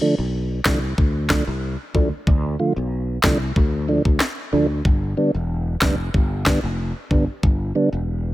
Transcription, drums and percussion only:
0.65 kick, snare, clap
0.98 kick
1.29 kick, snare, clap
1.95 kick
2.27 kick
3.23 kick, snare, clap
3.56 kick
4.05 kick
4.20 snare, clap
4.85 kick
5.81 kick, snare, clap
6.14 kick
6.46 kick, snare, clap
7.11 kick
7.43 kick

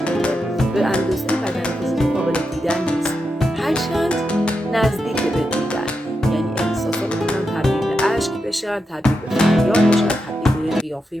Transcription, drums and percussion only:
0.07 clap
0.24 cajon slap, clap
0.60 cajon bass
0.94 cajon slap, clap
1.12 cajon bass, cajon slap
1.29 clap
1.47 clap
1.65 cajon slap, clap
2.00 cajon bass
2.35 cajon slap, clap
2.53 cajon bass, cajon slap
2.71 clap
2.88 clap
3.06 cajon slap, clap
3.41 cajon bass
3.76 cajon slap, clap
3.95 cajon bass, cajon slap
4.11 clap
4.30 clap
4.48 cajon slap, clap
4.84 cajon bass
5.18 cajon slap, clap
5.36 cajon bass
5.53 cajon slap, clap
5.71 cajon slap, clap
5.88 cajon slap, clap
6.23 cajon bass
6.58 cajon slap, clap
6.77 cajon bass, cajon slap
6.94 clap
7.12 cajon slap, clap
7.29 cajon slap, clap
7.64 cajon bass
7.99 cajon slap, clap
8.17 cajon bass, cajon slap
9.05 cajon bass
9.23 cajon slap
9.40 cajon slap, clap
9.58 cajon bass
9.75 clap
9.93 clap
10.10 cajon slap, clap
10.29 cajon slap
10.46 cajon bass
10.64 cajon slap

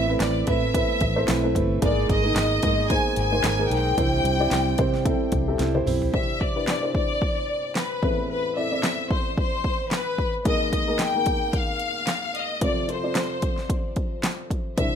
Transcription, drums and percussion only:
0.20 snare, clap, closed hi-hat
0.47 kick, closed hi-hat
0.74 kick, closed hi-hat
1.01 kick, closed hi-hat
1.28 snare, clap, closed hi-hat
1.55 kick, closed hi-hat
1.82 kick, closed hi-hat
2.09 kick, closed hi-hat
2.36 snare, clap, closed hi-hat
2.63 kick, closed hi-hat
2.90 kick, closed hi-hat
3.16 closed hi-hat
3.44 snare, clap, closed hi-hat
3.71 closed hi-hat
3.98 kick, closed hi-hat
4.25 closed hi-hat
4.51 snare, clap, closed hi-hat
4.78 kick, closed hi-hat
4.94 snare
5.05 kick, closed hi-hat
5.32 kick, closed hi-hat
5.59 snare, closed hi-hat
5.75 high tom
5.87 mid tom, open hi-hat
6.02 floor tom
6.14 kick
6.41 kick
6.68 snare, clap
6.95 kick
7.22 kick
7.75 snare, clap
8.03 kick
8.83 snare, clap
9.11 kick
9.38 kick
9.64 kick
9.91 snare, clap
10.18 kick
10.45 kick, closed hi-hat
10.73 kick, closed hi-hat
10.99 snare, clap, closed hi-hat
11.26 kick, closed hi-hat
11.53 kick, closed hi-hat
11.80 closed hi-hat
12.07 snare, clap, closed hi-hat
12.35 closed hi-hat
12.61 kick, closed hi-hat
12.89 closed hi-hat
13.15 snare, clap, closed hi-hat
13.42 kick, closed hi-hat
13.58 snare
13.70 kick, closed hi-hat
13.96 kick, closed hi-hat
14.23 snare, clap, closed hi-hat
14.51 kick, closed hi-hat
14.78 kick, closed hi-hat

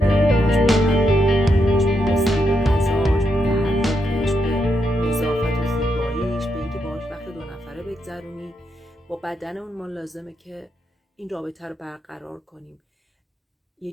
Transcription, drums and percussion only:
0.69 snare
1.47 kick, floor tom
2.07 floor tom
2.27 snare
2.66 kick, floor tom
3.05 kick, floor tom
3.84 snare

